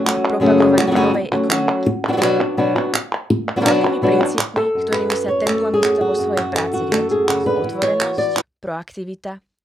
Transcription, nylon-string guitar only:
0.04 F#3 A3 C#4 F#4
0.40 F#2 C#3 F#3 A3 C#4 F#4
0.77 F#3 A3 C#4 F#4
0.87 C#3 F#3 A3 C#4 F#4
0.91 C#3 F#3 A3 C#4 F#4
0.96 F#2 C#3 F#3 A3 C#4 F#4
1.14 muted nylon-string guitar stroke
1.32 F#3 A3 C#4 F#4
1.50 F#3 A3 C#4 F#4
1.86 muted nylon-string guitar stroke
2.08 F#3 B3 D4 F#4
2.13 F#3 B3 D4 F#4
2.17 F#3 B3 D4 F#4
2.21 B2 F#3 B3 D4 F#4
2.39 B3 D4 F#4
2.57 B2 F#3 B3 D4 F#4
2.75 B3 D4 F#4
2.93 muted nylon-string guitar stroke
3.30 muted nylon-string guitar stroke
3.56 F#3 B3 D4 F#4
3.60 F#3 B3 D4 F#4
3.65 B2 F#3 B3 D4 F#4
3.84 B3 D4 F#4
4.02 B2 F#3 B3 D4 F#4
4.20 B3 D4 F#4
4.38 muted nylon-string guitar stroke
4.57 A4
4.75 F#2
4.92 B4
5.28 C#5
5.46 A3 A4
5.74 G#4
5.85 F#4
6.01 F#4
6.19 F#2
6.37 F#4
6.55 A4
6.73 F#4
6.91 A3 A4
7.11 G#4
7.27 C#3 F#4
7.46 D3 B4
7.64 E3 E4 F#4
7.82 C#5
8.01 F#4
8.18 D5
8.36 E4 B4

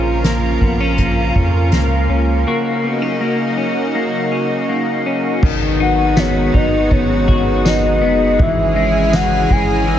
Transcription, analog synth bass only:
Already playing: A#1
0.61 A#1
1.35 F2
1.72 C#2
2.09 C#2
5.43 G#1
6.54 G#1
6.91 G#1
8.02 F#1
8.39 G#1
9.50 G#1
9.87 G#1

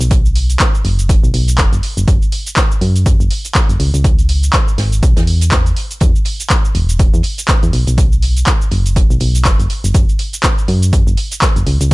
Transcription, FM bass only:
0.01 B1
0.85 F#1
1.24 B1
1.34 B1
1.58 F#1
1.73 F#1
1.97 F#1
2.08 F#1
2.81 F#2
3.20 F#1
3.69 F#1
3.80 C#2
3.94 C#2
4.78 G#1
5.03 B1
5.17 E2
6.01 E2
6.75 E1
7.14 E2
7.63 E2
7.73 B1
7.87 B1
8.72 F#1
9.10 B1
9.21 B1
9.45 F#1
9.60 F#1
9.84 F#1
9.95 F#1
10.68 F#2
11.07 F#1
11.56 F#1
11.67 C#2
11.81 C#2

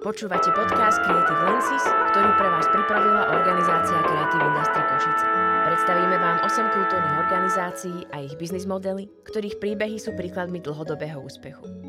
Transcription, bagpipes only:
0.35 E5
0.54 D5
0.73 E5
0.92 F5
1.10 E5
1.26 D5 F#5
1.48 C5
1.63 B4 D5
1.86 A4
2.01 A4 B4
2.41 D5
2.58 E5
2.77 D5
2.93 E5 F#5
3.15 F5
3.33 E5
3.51 D5
3.69 E5
3.88 D5
4.05 C5
4.19 D5
4.24 B4
4.57 A4 D5
4.70 B4
4.74 A4

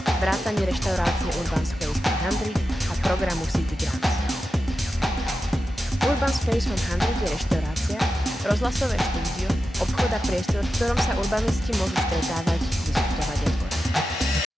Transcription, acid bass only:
0.07 D#2
0.21 C#2
0.32 D#1
0.46 F#2
0.57 D#2
0.71 D#2
0.82 D#2
0.96 D#2
1.07 D#2
1.21 C#2
1.32 D#1
1.46 D#2
1.56 D#3
1.70 D#2
1.81 D#2
1.95 D#2
2.06 D#2
2.20 C#2
2.31 D#1
2.45 F#2
2.55 D#2
2.69 D#2
2.80 D#2
2.94 D#2
3.05 D#2
3.19 C#2
3.30 D#1
3.44 D#2
3.55 D#3
3.69 D#2
3.80 D#2
3.94 D#2
4.04 D#2
4.18 C#2
4.29 D#1
4.43 F#2
4.54 D#2
4.68 D#2
4.78 D#2
4.92 D#2
5.03 D#2
5.17 C#2
5.28 D#1
5.42 D#2
5.53 D#3
5.67 D#2
5.78 D#2
5.92 D#2
6.03 D#2
6.17 C#2
6.27 D#1
6.41 F#2
6.52 D#2
6.66 D#2
6.77 D#2
6.91 D#2
7.02 D#2
7.16 C#2
7.27 D#1
7.41 D#2
7.51 D#3
7.65 D#2
7.76 D#2
7.90 D#2
8.01 D#2
8.15 C#2
8.26 D#1
8.40 F#2
8.51 D#2
8.65 D#2
8.75 D#2
8.89 D#2
9.14 C#2
9.25 D#1
9.39 D#2
9.50 D#3
9.64 D#2
9.74 D#2
9.89 D#2
9.99 D#2
10.13 C#2
10.24 D#1
10.38 F#2
10.49 D#2
10.63 D#2
10.74 D#2
10.88 D#2
10.98 D#2
11.13 C#2
11.23 D#1
11.37 D#2
11.48 D#3
11.62 D#2
11.73 D#2
11.87 D#2
11.98 D#2
12.12 C#2
12.23 D#1
12.36 F#2
12.47 D#2
12.61 D#2
12.72 D#2
12.86 D#2
12.97 D#2
13.11 C#2
13.22 D#1
13.36 D#2
13.46 D#3
13.60 D#2
13.71 D#2
13.85 D#2
13.96 D#3
14.10 D#2
14.21 D#1
14.35 D#3

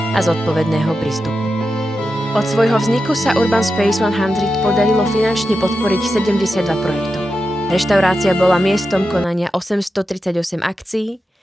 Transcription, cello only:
Already playing: A2
0.88 A2
1.99 C#3
3.15 F#2
4.27 D2
5.43 D#2
6.54 D2
7.71 D2
8.95 E2

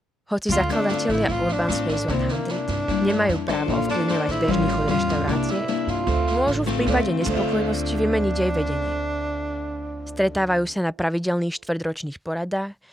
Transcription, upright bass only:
0.49 D2
1.09 A1
1.28 A1
1.69 A1
2.09 C2
2.68 G2
2.88 G2
3.28 F2
3.68 A#1
4.28 A#1
4.48 A1
4.88 E2
5.28 C2
5.87 G2
6.07 D2
6.47 A1
6.87 D2
7.26 D2

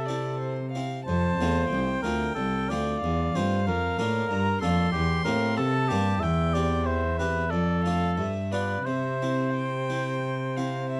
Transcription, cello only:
Already playing: C3
1.07 F2
1.38 E2
1.71 C2
2.04 D2
2.37 C2
2.71 D2
3.04 E2
3.36 G2
3.68 F2
4.00 A2
4.31 G2
4.63 F2
4.94 E2
5.27 A2
5.59 C3
5.91 G2
6.23 E2
7.51 F2
8.16 G2
8.85 C3

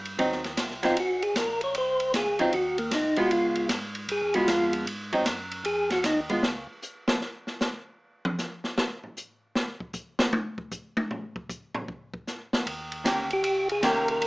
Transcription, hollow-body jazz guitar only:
0.19 F#3 C4 D#4
0.83 F#3 C4 D#4
2.39 F#3 C4 D#4
3.17 G#3 B3 F4
4.35 G#3 B3 F4
5.13 F#3 C4 D#4
6.30 G#3 B3 F4
13.04 D#3 A#3 C#4 G4
13.83 D#3 A#3 C#4 G4

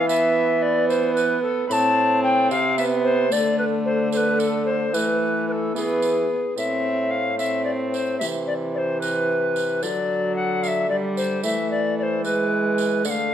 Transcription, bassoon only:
Already playing: E3
1.70 A2
2.51 C3
3.32 D3
4.94 E3
5.75 E3
6.57 A2
8.20 C3
9.82 D3
11.43 E3
13.04 D3

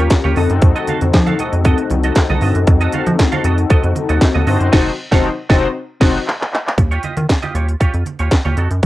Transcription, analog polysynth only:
Already playing: C#4 F4 G4 A#4
0.36 C4 D#4 F#4 A4
4.46 C4 D#4 F#4 C5
4.72 C4 D#4 F#4 C5
5.11 C4 D#4 F#4 C5
5.49 C4 D#4 F#4 C5
6.00 C4 D#4 F#4 C5

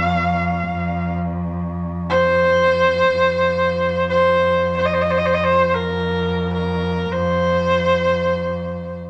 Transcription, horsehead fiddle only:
Already playing: F5
2.10 C5
4.10 C5
4.77 C5
4.86 D#5
4.94 C5
5.02 D#5
5.11 C5
5.18 D#5
5.26 C5
5.34 D#5
5.44 C5
5.74 A#4
6.54 A#4
7.12 C5

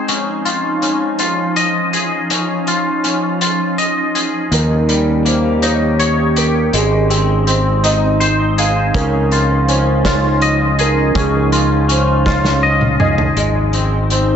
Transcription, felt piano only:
4.53 A#4
5.27 C5
5.63 C#5
6.37 A#4
6.75 G#4
7.48 C5
7.85 D#5
8.59 F5
8.95 A#4
9.68 C5
10.06 C#5
10.80 A#4
11.17 G#4
11.91 C5
12.27 C#5
13.00 D#5
13.39 D#5
14.12 C5

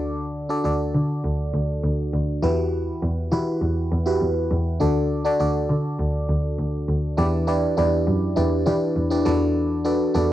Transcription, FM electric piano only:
Already playing: D3 D4 F#4 A4 D5
0.49 D4 F#4 A4 D5
0.64 D4 F#4 A4 D5
2.42 E3 E4 F#4 G4 B4
3.31 E4 F#4 G4 B4
4.06 E4 F#4 G4 B4
4.80 D3 D4 F#4 A4 D5
5.25 D4 F#4 A4 D5
5.39 D4 F#4 A4 D5
7.17 E3 D4 E4 G4 B4 D5
7.47 D4 E4 G4 B4 D5
7.77 D4 E4 G4 B4 D5
8.36 D4 E4 G4 B4 D5
8.66 D4 E4 G4 B4 D5
9.10 D4 E4 G4 B4 D5
9.25 E3 D4 F#4 A4 B4 D5
9.84 D4 F#4 A4 B4 D5
10.14 D4 F#4 A4 B4 D5

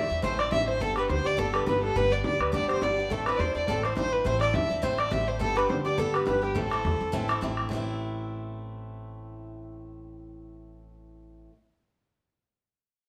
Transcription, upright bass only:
0.11 E2
0.24 A1
0.52 A1
0.80 G1
1.10 D2
1.38 G1
1.67 G1
1.96 G1
2.24 D2
2.40 D2
2.54 G1
2.82 G1
3.11 A1
3.40 E2
3.55 E2
3.68 A1
3.97 A1
4.26 A1
4.55 E2
4.71 E2
4.84 A1
5.12 A1
5.41 G1
5.69 D2
5.85 D2
5.98 G1
6.27 G1
6.56 A1
6.85 E2
7.01 E2
7.13 A1
7.42 A1
7.71 A1

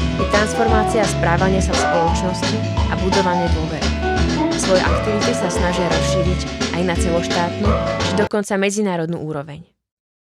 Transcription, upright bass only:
0.00 G#1
0.33 E2
0.68 B1
1.03 C#2
1.38 D2
1.72 E2
2.07 A2
2.42 G#2
2.77 G2
3.11 F#2
3.47 E2
3.67 muted upright bass stroke
3.81 D2
4.16 B1
4.51 A#1
4.86 A1
5.21 G1
5.56 B1
5.91 C#2
6.25 D2
6.60 E2
6.95 F#2
7.30 G2
7.65 A2
7.99 F#2

